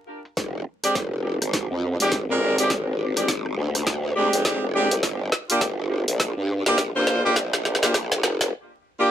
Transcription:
0.25 closed hi-hat
0.37 F1, kick, snare, closed hi-hat
0.84 G#3 C4 D4 G4, cross-stick, closed hi-hat
0.95 F1, kick, snare, closed hi-hat
1.42 G#1, cross-stick, closed hi-hat
1.53 kick, snare, closed hi-hat
1.71 F2
2.00 F1 G#3 C4 D4 G4, closed hi-hat
2.12 G#1, kick, snare, closed hi-hat
2.29 F2 G#3 C4 D4 A#4
2.41 G#1
2.58 G#3 C4 D4 G4, closed hi-hat
2.70 G#1, kick, snare, closed hi-hat
3.17 G#3 C4 D4 G4, cross-stick, closed hi-hat
3.28 kick, snare, closed hi-hat
3.46 cross-stick
3.57 D2
3.75 cross-stick, closed hi-hat
3.87 kick, snare, closed hi-hat
4.16 D2 G#3 C4 D4 G4
4.33 F1, closed hi-hat
4.45 G#1 G#3 C4 D4 G4, kick, snare, closed hi-hat
4.62 F1
4.74 G#3 C4 D4 G4
4.91 C2, closed hi-hat
5.03 G1, kick, snare, closed hi-hat
5.32 snare
5.50 A#3 D4 F4 G4, closed hi-hat
5.61 G1, kick, snare, closed hi-hat
6.08 A#1, closed hi-hat
6.20 kick, snare, closed hi-hat
6.37 G2
6.66 G1 A#3 D4 F4 G4, snare, closed hi-hat
6.78 A#1, kick, snare, closed hi-hat
6.95 G2 A#3 D4 F4 C5
7.07 A#1, snare
7.24 A#3 D4 F4 G4
7.36 A#1, kick, snare, closed hi-hat
7.53 snare
7.65 snare
7.75 snare
7.83 A#3 D4 F4 G4, snare, closed hi-hat
7.85 snare
7.94 kick, snare, closed hi-hat
8.12 snare
8.23 F1, snare
8.41 snare, closed hi-hat
8.99 A#3 D4 F4 G4

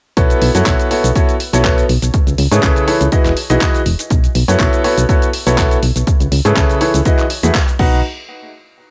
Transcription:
0.17 B1 B3 E4 F#4 A4 B4 C#5, kick, closed hi-hat, shaker
0.30 closed hi-hat, shaker
0.42 B1, open hi-hat
0.55 F#2 B3 E4 F#4 A4 B4 C#5, closed hi-hat, shaker
0.66 B1 B3 E4 F#4 A4 B4 C#5, kick, clap, closed hi-hat, shaker
0.80 closed hi-hat, shaker
0.91 B3 E4 F#4 A4 B4 C#5, open hi-hat
1.04 B1, closed hi-hat, shaker
1.15 B3 E4 F#4 A4 B4 C#5, kick, closed hi-hat, shaker
1.29 closed hi-hat, shaker
1.40 open hi-hat
1.53 B1 B3 E4 F#4 A4 B4 C#5, closed hi-hat, shaker
1.65 B3 E4 F#4 A4 B4 C#5, kick, clap, closed hi-hat, shaker
1.78 closed hi-hat, shaker
1.89 B1, open hi-hat
2.02 B1, closed hi-hat, shaker
2.14 kick, closed hi-hat, shaker
2.27 C#2, closed hi-hat, shaker
2.38 C#2, open hi-hat
2.51 G#2 C#3 E4 G#4 A4 B4 C#5, closed hi-hat, shaker
2.63 C#2 C#3 E4 G#4 A4 B4 C#5, kick, clap, closed hi-hat, shaker
2.76 closed hi-hat, shaker
2.88 E3 E4 G#4 A4 B4 C#5, open hi-hat
3.01 C#2, closed hi-hat, shaker
3.12 E3 E4 F#4 G#4 B4 D#5, kick, closed hi-hat, shaker
3.25 E1, clap, closed hi-hat, shaker
3.37 open hi-hat
3.50 B1 E3 E4 F#4 G#4 B4 D#5, closed hi-hat, shaker
3.61 E3 E4 F#4 G#4 B4 D#5, kick, clap, closed hi-hat, shaker
3.74 closed hi-hat, shaker
3.86 E1, open hi-hat
3.99 closed hi-hat, shaker
4.10 B1, kick, closed hi-hat, shaker
4.24 closed hi-hat, shaker
4.35 B1, open hi-hat
4.48 F#2 B3 E4 F#4 A4 B4 C#5, closed hi-hat, shaker
4.60 B1 B3 E4 F#4 A4 B4 C#5, kick, clap, closed hi-hat, shaker
4.73 closed hi-hat, shaker
4.84 B3 E4 F#4 A4 B4 C#5, open hi-hat
4.98 B1, closed hi-hat, shaker
5.09 B3 E4 F#4 A4 B4 C#5, kick, closed hi-hat, shaker
5.22 closed hi-hat, shaker
5.33 open hi-hat
5.47 B1 B3 E4 F#4 A4 B4 C#5, closed hi-hat, shaker
5.58 B3 E4 F#4 A4 B4 C#5, kick, clap, closed hi-hat, shaker
5.71 closed hi-hat, shaker
5.83 B1, open hi-hat
5.96 B1, closed hi-hat, shaker
6.07 kick, closed hi-hat, shaker
6.20 C#2, closed hi-hat, shaker
6.32 C#2, open hi-hat
6.45 G#2 C#3 E4 G#4 A4 B4 C#5, closed hi-hat, shaker
6.56 C#2 C#3 E4 G#4 A4 B4 C#5, kick, clap, closed hi-hat, shaker
6.70 closed hi-hat, shaker
6.81 E3 E4 G#4 A4 B4 C#5, open hi-hat
6.94 C#2, closed hi-hat, shaker
7.05 E3 E4 F#4 G#4 B4 D#5, kick, closed hi-hat, shaker
7.19 clap, closed hi-hat, shaker
7.30 open hi-hat
7.43 E2 A3 E4 F#4 G#4 B4 E5, closed hi-hat, shaker
7.55 kick, clap, closed hi-hat, shaker
7.68 closed hi-hat, shaker
7.79 B1 D#4 F#4 B4 D#5 F#5, kick, crash

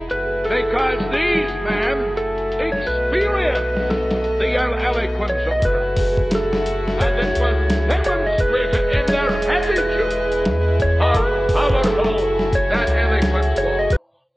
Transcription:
Already playing: E4
0.10 F#1 A3 F#4 G#4 B4, closed hi-hat
0.45 F#4 A4, open hi-hat
0.79 A4, closed hi-hat
1.00 snare
1.14 G#4, closed hi-hat
1.35 snare
1.48 F#4, closed hi-hat
1.70 snare
1.83 A4, closed hi-hat
2.17 A4 G#5, closed hi-hat
2.38 closed hi-hat
2.52 F#4, closed hi-hat
2.72 C#5, snare
2.87 B1 B3 F#4 B4 D#5, closed hi-hat
3.21 A4, closed hi-hat
3.55 F#4 B4, closed hi-hat
3.77 snare
3.90 A4 B4, snare, closed hi-hat
4.11 snare, closed hi-hat
4.24 A4, closed hi-hat
4.59 F#4, closed hi-hat
4.80 closed hi-hat
4.93 B4, closed hi-hat
5.28 A4 C#5, closed hi-hat
5.51 D#5
5.62 F#1 A3 E4 F#4 A4 B4 G#5, kick, closed hi-hat
5.96 G#4, kick, open hi-hat
6.17 kick
6.31 F#4 A4, snare, closed hi-hat
6.53 snare
6.66 A4, closed hi-hat
6.88 snare
7.00 G#4 C#5, kick, closed hi-hat
7.22 snare
7.35 C#2 F#4, closed hi-hat
7.69 A4, snare, closed hi-hat
7.90 closed hi-hat
8.04 F#1 G#4 C#5, closed hi-hat
8.27 D#5
8.38 E1 G#3 E4 B4 D#5, kick, closed hi-hat
8.73 B4, kick, closed hi-hat
8.93 kick
9.07 G#4 C#5, snare, closed hi-hat
9.29 snare
9.42 E4, closed hi-hat
9.63 closed hi-hat
9.76 B4, closed hi-hat
10.11 G#4, closed hi-hat
10.32 closed hi-hat
10.46 E2, snare, closed hi-hat
10.80 B4 C#5, kick, closed hi-hat
11.03 D#5
11.14 F#1 A3 F#4 G#4 B4, kick, closed hi-hat
11.49 F#4, kick, open hi-hat
11.70 kick
11.84 A4, snare, closed hi-hat
12.05 snare
12.18 G#5, closed hi-hat
12.39 snare
12.53 F#4 C#5, kick, closed hi-hat
12.74 snare
12.87 C#2 A4, closed hi-hat
13.22 G#4, snare, closed hi-hat
13.42 closed hi-hat
13.56 F#1 F#4 C#5, closed hi-hat
13.79 D#5
13.90 B1 B3 A4 B4 D#5, kick, closed hi-hat

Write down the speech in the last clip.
Because these men experienced the eloquence of Christ. And it was demonstrated in their attitude how powerful that eloquence was.